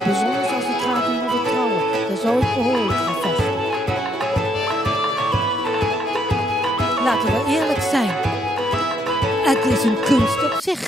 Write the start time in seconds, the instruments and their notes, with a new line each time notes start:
Already playing: tin whistle F#5
0.00 bouzouki C#4 F#4, fiddle F#4
0.09 bouzouki F#3 C#4 F#4
0.26 bouzouki F#3 C#4 F#4
0.32 bouzouki A2 F#3 C#4 F#4
0.46 bouzouki G#2 E3 B3 E4, fiddle G#4, tin whistle G#5
0.56 bouzouki E3 B3 E4
0.64 fiddle G#4, tin whistle G#5
0.73 bouzouki E3 B3 E4
0.79 bouzouki G#2 E3 B3 E4, fiddle C#5, tin whistle B5
0.84 fiddle B4
0.93 bouzouki G#2 E3 B3, tin whistle E6
0.97 bouzouki E4, fiddle E5
1.04 bouzouki E3 B3 E4
1.20 bouzouki E3 B3 E4
1.27 bouzouki G#2 E3 B3, tin whistle B5
1.32 bouzouki E4, fiddle B4
1.44 bouzouki A2 E3 C#4 E4, fiddle A4, tin whistle A5
1.54 bouzouki E3 C#4 E4
1.70 bouzouki E3 C#4 E4
1.79 bouzouki A2 E3 C#4 E4
1.93 bouzouki A2 E3 C#4 E4
2.03 bouzouki E3 C#4 E4
2.20 bouzouki E3 C#4 E4
2.27 bouzouki A2 E3 C#4 E4
2.41 bouzouki G#2 E3 B3 E4, fiddle G#4, tin whistle G#5, bodhran
2.51 bouzouki E3 B3 E4
2.58 fiddle G#4, tin whistle G#5, bodhran
2.68 bouzouki E3 B3 E4
2.73 bouzouki G#2 E3, tin whistle B5, bodhran
2.77 bouzouki B3 E4
2.89 bouzouki G#2 E3 B3 E4, fiddle E5, tin whistle E6, bodhran
2.99 bouzouki E3 B3 E4
3.07 fiddle C#5, tin whistle C#6, bodhran
3.16 bouzouki E3 B3 E4
3.23 bouzouki G#2 E3 B3 E4, fiddle B4, tin whistle B5, bodhran
3.38 bouzouki A2 F#3 C#4 E4, fiddle A4, tin whistle A5, bodhran
3.47 bouzouki F#3 C#4 E4
3.57 fiddle A4, tin whistle A5, bodhran
3.64 bouzouki F#3 C#4 E4
3.70 bouzouki A2 F#3, fiddle G#4, tin whistle G#5, bodhran
3.74 bouzouki C#4 E4
3.87 bouzouki A2 F#3 C#4 E4, fiddle F#4, tin whistle F#5, bodhran
3.96 bouzouki F#3 C#4 E4
4.06 bodhran
4.13 bouzouki F#3 C#4 E4
4.20 bouzouki A2 F#3 C#4 E4, fiddle G#4, tin whistle G#5, bodhran
4.33 bouzouki A2 D3, fiddle A4 B4, tin whistle A5, bodhran
4.37 bouzouki A3 E4
4.45 bouzouki D3 A3 E4
4.54 fiddle D5, bodhran
4.62 bouzouki D3 A3 E4
4.67 bouzouki A2 D3, fiddle E5, tin whistle E6, bodhran
4.71 bouzouki A3 E4
4.85 bouzouki A2 D3 A3 E4, fiddle D5, tin whistle D6, bodhran
4.93 bouzouki D3 A3 E4
5.04 bodhran
5.09 bouzouki D3 A3 E4
5.17 bouzouki A2 D3 A3 E4, fiddle C#5, tin whistle C#6, bodhran
5.32 bouzouki A2 E3 B3 E4, fiddle B4, tin whistle B5, bodhran
5.41 bouzouki E3 B3 E4
5.58 bouzouki E3 B3 E4
5.65 bouzouki A2 E3 B3 E4, fiddle A4, tin whistle A5, bodhran
5.74 bodhran
5.81 bouzouki G#2 E3 B3 E4, fiddle G#4, tin whistle G#5, bodhran
5.90 bouzouki E3 B3 E4, tin whistle A5
6.00 bodhran
6.05 bouzouki B3 E4, fiddle G#4, tin whistle G#5
6.09 bouzouki E3
6.13 bouzouki G#2 E3 B3 E4, fiddle B4, tin whistle B5, bodhran
6.29 bouzouki G#2 E3 B3 E4, fiddle G#4, tin whistle G#5, bodhran
6.39 bouzouki E3 B3 E4
6.48 tin whistle G#5, bodhran
6.56 bouzouki E3 B3 E4
6.62 bouzouki G#2 E3 B3 E4, fiddle B4, tin whistle B5, bodhran
6.78 bouzouki G#2 E3 B3 E4, fiddle E5, tin whistle E6, bodhran
6.87 bouzouki E3 B3 E4
6.97 fiddle C#5, tin whistle C#6, bodhran
7.04 bouzouki E3 B3 E4
7.11 bouzouki G#2 E3 B3 E4, fiddle B4, tin whistle B5, bodhran
7.26 bouzouki A2 F#3 C#4 F#4, fiddle A4, tin whistle A5, bodhran
7.35 bouzouki F#3 C#4 F#4
7.44 fiddle A4, tin whistle A5, bodhran
7.52 bouzouki F#3 C#4 F#4
7.59 bouzouki A2 F#3 C#4 F#4, fiddle G#4, tin whistle G#5, bodhran
7.75 bouzouki A2 F#3 C#4 F#4, fiddle F#4, tin whistle F#5, bodhran
7.83 bouzouki F#3 C#4 F#4
7.95 bodhran
8.00 bouzouki F#3 C#4 F#4
8.07 bouzouki A2 F#3 C#4 F#4, bodhran
8.18 fiddle A4
8.23 bouzouki G#2 E3 B3 E4, fiddle G#4, tin whistle G#5, bodhran
8.32 bouzouki E3 B3 E4
8.42 tin whistle G#5, bodhran
8.48 bouzouki E3 B3 E4
8.56 bouzouki G#2 E3 B3 E4, fiddle B4, tin whistle B5, bodhran
8.71 bouzouki G#2 E3 B3 E4, fiddle E5, tin whistle E6, bodhran
8.81 bouzouki E3 B3 E4
8.91 bodhran
8.98 bouzouki E3 B3 E4
9.06 bouzouki G#2 E3 B3 E4, fiddle B4, tin whistle B5, bodhran
9.22 bouzouki A2 E3 C#4 E4, fiddle A4, tin whistle A5, bodhran
9.31 bouzouki E3 C#4 E4
9.40 bodhran
9.48 bouzouki E3 C#4 E4
9.56 bouzouki A2 E3 C#4 E4, bodhran
9.63 bodhran
9.70 bouzouki A2 E3 C#4 E4, bodhran
9.79 bouzouki E3 C#4 E4
9.88 bodhran
9.96 bouzouki E3 C#4 E4
10.03 bouzouki A2 E3 C#4 E4, fiddle B4, tin whistle B5, bodhran
10.18 bouzouki A2 E3 C#4 E4, fiddle C#5, tin whistle C#6, bodhran
10.28 bouzouki E3 C#4 E4
10.37 bouzouki A2 E3 C#4 E4, tin whistle E6, bodhran
10.45 bouzouki E3 C#4 E4
10.51 fiddle E5, tin whistle E6, bodhran